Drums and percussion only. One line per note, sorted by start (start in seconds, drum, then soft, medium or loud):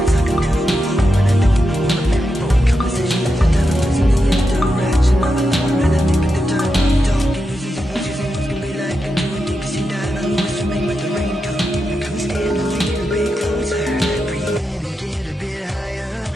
0.08 kick medium
0.08 closed hi-hat medium
0.18 closed hi-hat soft
0.28 closed hi-hat soft
0.30 closed hi-hat soft
0.38 kick soft
0.38 high woodblock soft
0.40 kick medium
0.43 kick medium
0.46 kick medium
0.48 kick medium
0.51 kick medium
0.51 closed hi-hat soft
0.68 snare loud
0.68 closed hi-hat medium
0.83 closed hi-hat soft
0.99 kick loud
0.99 high woodblock soft
1.14 closed hi-hat soft
1.29 closed hi-hat medium
1.44 kick loud
1.74 closed hi-hat soft
1.89 snare loud
1.89 closed hi-hat medium
2.05 kick medium
2.05 closed hi-hat soft
2.35 closed hi-hat soft
2.50 kick medium
2.50 closed hi-hat medium
2.73 closed hi-hat soft
2.80 high woodblock medium
2.96 closed hi-hat soft
3.11 snare loud
3.11 closed hi-hat medium
3.26 closed hi-hat soft
3.41 kick loud
3.41 high woodblock soft
3.56 closed hi-hat soft
3.60 closed hi-hat soft
3.64 closed hi-hat soft
3.67 closed hi-hat soft
3.71 closed hi-hat medium
3.75 closed hi-hat soft
3.79 closed hi-hat soft
3.83 closed hi-hat soft
4.02 kick medium
4.17 closed hi-hat soft
4.32 snare loud
4.32 closed hi-hat medium
4.40 closed hi-hat soft
4.47 closed hi-hat soft
4.55 closed hi-hat soft
4.62 high woodblock medium
4.93 closed hi-hat medium
5.08 closed hi-hat soft
5.23 high woodblock medium
5.38 closed hi-hat soft
5.53 snare loud
5.53 closed hi-hat medium
5.68 closed hi-hat soft
5.99 closed hi-hat soft
6.14 closed hi-hat medium
6.29 closed hi-hat soft
6.59 closed hi-hat medium
6.59 high woodblock soft
6.74 snare loud
6.74 closed hi-hat medium
6.90 closed hi-hat soft
7.20 closed hi-hat medium
7.35 closed hi-hat medium
7.50 closed hi-hat soft
7.96 snare loud
7.96 closed hi-hat medium
8.11 closed hi-hat soft
8.41 closed hi-hat soft
8.56 closed hi-hat medium
9.02 closed hi-hat soft
9.17 snare loud
9.17 closed hi-hat medium
9.32 closed hi-hat soft
9.62 closed hi-hat soft
9.77 closed hi-hat medium
9.93 closed hi-hat soft
10.23 closed hi-hat soft
10.38 snare loud
10.38 closed hi-hat medium
10.53 closed hi-hat soft
10.99 closed hi-hat medium
11.44 closed hi-hat soft
11.59 snare loud
11.59 closed hi-hat medium
12.05 closed hi-hat medium
12.20 closed hi-hat medium
12.35 closed hi-hat soft
12.65 closed hi-hat soft
12.70 closed hi-hat soft
12.75 closed hi-hat soft
12.80 snare loud
12.80 closed hi-hat medium
12.96 closed hi-hat soft
13.26 closed hi-hat soft
13.41 closed hi-hat medium
13.87 closed hi-hat soft
14.02 snare loud
14.02 closed hi-hat medium
14.17 closed hi-hat soft
14.47 closed hi-hat soft